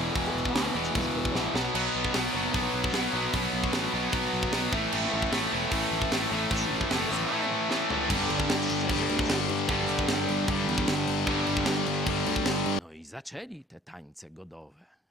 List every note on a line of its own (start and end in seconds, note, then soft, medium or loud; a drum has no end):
0.00 0.14 E2 medium
0.00 0.15 B2 loud
0.00 0.15 E3 medium
0.15 0.28 E1 medium
0.15 0.54 E2 loud
0.15 0.54 B2 loud
0.15 0.55 E3 loud
0.15 kick loud
0.15 open hi-hat soft
0.35 0.48 E1 loud
0.45 kick medium
0.55 0.68 D2 medium
0.55 0.73 E2 medium
0.55 0.74 B2 medium
0.55 0.75 E3 medium
0.55 snare loud
0.55 open hi-hat medium
0.74 0.88 E1 medium
0.74 0.93 E2 medium
0.74 0.94 B2 medium
0.74 0.95 E3 loud
0.95 1.08 E1 medium
0.95 1.34 E2 loud
0.95 1.34 B2 loud
0.95 1.35 E3 loud
0.95 kick loud
0.95 open hi-hat medium
1.15 1.28 E1 medium
1.25 kick medium
1.34 1.47 A#1 medium
1.34 1.54 E2 medium
1.34 1.54 B2 medium
1.34 1.54 E3 medium
1.34 snare medium
1.54 1.67 B1 medium
1.54 1.74 B2 loud
1.54 1.75 F#3 medium
1.54 1.75 B3 loud
1.54 snare loud
1.74 1.87 B1 loud
1.74 2.13 B2 loud
1.74 2.14 F#3 loud
1.74 2.15 B3 loud
1.74 crash medium
1.95 2.08 B1 medium
2.05 kick medium
2.14 2.28 B1 medium
2.14 2.33 B2 medium
2.14 2.33 F#3 medium
2.14 2.34 B3 loud
2.14 snare loud
2.14 open hi-hat medium
2.34 2.48 F#1 medium
2.34 2.52 B2 loud
2.34 2.53 F#3 medium
2.34 2.53 B3 medium
2.53 2.67 B1 medium
2.53 2.92 B2 medium
2.53 2.93 F#3 loud
2.53 2.94 B3 loud
2.53 kick loud
2.53 open hi-hat medium
2.74 2.87 B1 loud
2.84 kick loud
2.93 3.06 B1 medium
2.93 3.12 B2 medium
2.93 3.13 F#3 loud
2.93 3.14 B3 medium
2.93 snare loud
2.93 open hi-hat medium
3.13 3.27 B1 loud
3.13 3.32 B2 medium
3.13 3.33 F#3 medium
3.13 3.33 B3 medium
3.33 3.47 B1 loud
3.33 3.71 B2 medium
3.33 3.72 F#3 medium
3.33 3.73 B3 loud
3.33 kick loud
3.33 open hi-hat medium
3.53 3.66 B1 medium
3.64 kick medium
3.73 3.87 A1 medium
3.73 3.92 B2 medium
3.73 3.93 F#3 loud
3.73 3.94 B3 loud
3.73 snare loud
3.73 open hi-hat medium
3.93 4.07 B1 loud
3.93 4.11 B2 medium
3.93 4.12 F#3 medium
3.93 4.12 B3 loud
4.12 4.26 B1 loud
4.12 4.51 B2 loud
4.12 4.52 F#3 loud
4.12 4.53 B3 loud
4.12 kick loud
4.12 open hi-hat medium
4.33 4.46 B1 medium
4.43 kick loud
4.53 4.67 B1 medium
4.53 4.72 B2 medium
4.53 4.72 F#3 medium
4.53 4.72 B3 medium
4.53 snare loud
4.53 open hi-hat medium
4.72 4.85 A1 loud
4.72 4.92 A2 loud
4.72 4.93 E3 loud
4.72 4.93 A3 loud
4.72 kick loud
4.92 5.06 A1 loud
4.92 5.31 A2 medium
4.92 5.32 E3 loud
4.92 5.33 A3 loud
4.92 crash medium
5.14 5.26 A1 medium
5.22 kick medium
5.32 5.45 A1 loud
5.32 5.51 A2 medium
5.32 5.52 E3 medium
5.32 5.52 A3 loud
5.32 snare loud
5.32 open hi-hat medium
5.51 5.66 E1 medium
5.51 5.70 A2 medium
5.51 5.70 E3 medium
5.51 5.71 A3 loud
5.71 5.85 A1 medium
5.71 6.10 A2 loud
5.71 6.11 E3 loud
5.71 6.11 A3 loud
5.71 kick loud
5.71 open hi-hat medium
5.91 6.05 A1 loud
6.02 kick medium
6.11 6.25 A1 medium
6.11 6.29 A2 medium
6.11 6.30 E3 loud
6.11 6.30 A3 loud
6.11 snare loud
6.11 open hi-hat medium
6.30 6.45 A1 loud
6.30 6.49 A2 medium
6.30 6.50 E3 medium
6.30 6.51 A3 medium
6.51 6.64 A1 medium
6.51 6.90 A2 medium
6.51 6.91 E3 loud
6.51 6.92 A3 loud
6.51 kick loud
6.51 open hi-hat medium
6.71 6.84 A1 medium
6.81 kick medium
6.91 7.04 F#1 medium
6.91 7.10 A2 loud
6.91 7.10 E3 medium
6.91 7.11 A3 loud
6.91 snare loud
6.91 open hi-hat medium
7.11 7.24 A1 medium
7.11 7.30 A2 medium
7.11 7.31 E3 medium
7.11 7.32 A3 medium
7.31 7.69 A2 loud
7.31 7.70 E3 medium
7.31 7.71 A3 loud
7.70 7.89 A2 loud
7.70 7.89 E3 medium
7.70 7.90 A3 medium
7.70 snare medium
7.90 8.09 A2 medium
7.90 8.09 E3 medium
7.90 8.10 A3 loud
7.90 floor tom medium
8.09 8.26 G1 loud
8.09 8.89 G2 medium
8.09 8.89 D3 loud
8.09 kick loud
8.09 crash loud
8.09 crash medium
8.14 8.92 G3 loud
8.30 8.47 G1 loud
8.30 crash medium
8.40 kick medium
8.50 8.66 G1 medium
8.50 snare loud
8.50 crash loud
8.70 8.86 G1 loud
8.70 crash medium
8.89 9.06 G1 loud
8.89 9.68 G2 medium
8.89 9.69 D3 medium
8.89 9.72 G3 loud
8.89 kick loud
8.89 crash loud
9.09 9.26 D2 medium
9.09 crash medium
9.19 kick loud
9.29 9.46 G1 medium
9.29 snare loud
9.29 crash loud
9.49 9.66 G2 loud
9.49 crash medium
9.68 9.85 G1 medium
9.68 10.47 G2 medium
9.68 10.48 D3 medium
9.68 10.51 G3 loud
9.68 kick loud
9.68 crash medium
9.89 10.06 G1 loud
9.89 crash medium
9.99 kick medium
10.08 10.25 G1 loud
10.08 snare loud
10.08 crash medium
10.28 10.45 G1 loud
10.28 crash medium
10.47 10.65 G1 loud
10.47 11.26 G2 medium
10.47 11.27 D3 medium
10.47 kick loud
10.47 crash medium
10.52 11.29 G3 loud
10.68 10.85 E2 loud
10.68 crash medium
10.78 kick loud
10.88 11.04 G1 loud
10.88 snare loud
10.88 crash loud
11.07 11.24 G1 loud
11.07 crash medium
11.26 11.44 G1 medium
11.26 12.05 G2 loud
11.26 12.06 D3 medium
11.26 12.07 G3 loud
11.26 kick loud
11.26 crash medium
11.47 11.64 G1 loud
11.47 crash medium
11.57 kick medium
11.66 11.84 G1 loud
11.66 snare loud
11.66 crash loud
11.86 12.03 G1 medium
11.86 crash medium
12.06 12.23 G1 loud
12.06 12.79 G2 medium
12.06 12.79 D3 medium
12.06 12.79 G3 loud
12.06 kick loud
12.06 crash loud
12.26 12.43 D2 loud
12.26 crash medium
12.36 kick loud
12.46 12.63 G1 loud
12.46 snare loud
12.46 crash loud
12.66 12.79 G2 loud
12.66 crash medium